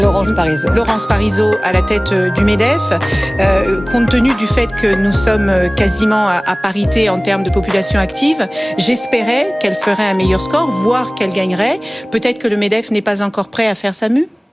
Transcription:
<<
  \new Staff \with { instrumentName = "Flute" } { \time 4/4 \key c \phrygian \tempo 4 = 141 ees'''8 f'''8 g'''8 f'''8 ees'''4 g'''4 | ees'''8 f'''8 g'''8 f'''8 ees'''4 bes'''4 | ees'''8 f'''8 g'''8 f'''8 ees'''4 aes'''4 | f'''8 g'''8 aes'''8 g'''8 f'''4 aes'''4 |
ees''8 f''8 g''8 f''8 ees''4 g''4 | ees''8 f''8 g''8 f''8 ees''4 bes''4 | c'''2. r4 | r1 | }
  \new Staff \with { instrumentName = "Analog synth pad" } { \time 4/4 \key c \phrygian << { <c'' bes''>1~ | <c'' bes''>1 | <ees'' c'''>1 | <des'' des'''>1 |
<bes' g''>1~ | <bes' g''>1 | <ees' bes' c'' g''>1~ | <ees' bes' c'' g''>1 | } \\ { <g' ees''>1~ | <g' ees''>1 | <aes' f''>1~ | <aes' f''>1 |
<ees' c''>1~ | <ees' c''>1 | r1 | r1 | } >> }
  \new Staff \with { instrumentName = "Grand piano" } { \time 4/4 \key c \phrygian <c c' ees' bes'>1~ | <c c' ees' bes'>2. <c c' ees' bes'>4 | <f c' ees' aes'>1 | <des des' f' aes'>1 |
<c c' ees' bes'>1~ | <c c' ees' bes'>1 | <c c' ees' bes'>1~ | <c c' ees' bes'>1 | }
  \new Staff \with { instrumentName = "808-style bass" } { \clef bass \time 4/4 \key c \phrygian c,8 ees,16 c,16 r8 c,8 r8 g,4 r8 | c,8. c8. g,4.~ g,16 c8 des,16 | f,,4. f,,8 r8 f,,4. | des,4. des,8 r2 |
r1 | r1 | r1 | r1 | }
  \new DrumStaff \with { instrumentName = "Drums" } \drummode { \time 4/4 <hh bd>4 hh8 <hh bd ss>8 <hc hh>8 bd16 hh16 r8 <hh ss>8 | <hh bd>4 hh8 <hh bd ss>8 hh8. hh16 hc16 <hh bd>16 <hho ss>8 | <hh bd>4 hh8 <hh bd ss>8 <hc hh>8 bd16 hh16 r8 <hh ss>8 | <hh bd>4 hh8 <hh bd ss>8 r4 r4 |
<hh bd>4 r8 <hh bd>8 <hc hh>8 <hh bd>8 hh8 hh8 | hh4 r8 hh8 hh8 hh32 hh32 hh32 hh32 hc16 hh16 hh16 hh16 | <cymc bd>4 r4 r4 r4 | r4 r4 r4 r4 | }
>>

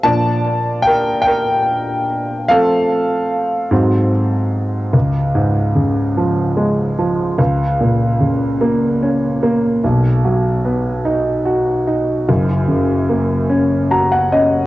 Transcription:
<<
  \new Staff \with { instrumentName = "Grand piano" } { \time 6/8 \key bes \lydian \tempo 4. = 49 <d'' a''>4 <bes' g''>8 <bes' g''>4 r8 | <a' f''>2 r4 | \key cis \mixolydian r2. | r2. |
r2. | r2 ais''16 fis''16 dis''8 | }
  \new Staff \with { instrumentName = "Grand piano" } { \clef bass \time 6/8 \key bes \lydian <bes, f d'>8 r2 r8 | <f a c'>8 r4 <aes, ges c'>4. | \key cis \mixolydian cis,8 gis,8 cis8 eis8 gis8 eis8 | cis,8 ais,8 cis8 ais8 cis'8 ais8 |
<b,, b,>8 fis8 b8 dis'8 fis'8 dis'8 | <fis,, fis,>8 cis8 ais8 cis'8 fis'8 cis'8 | }
>>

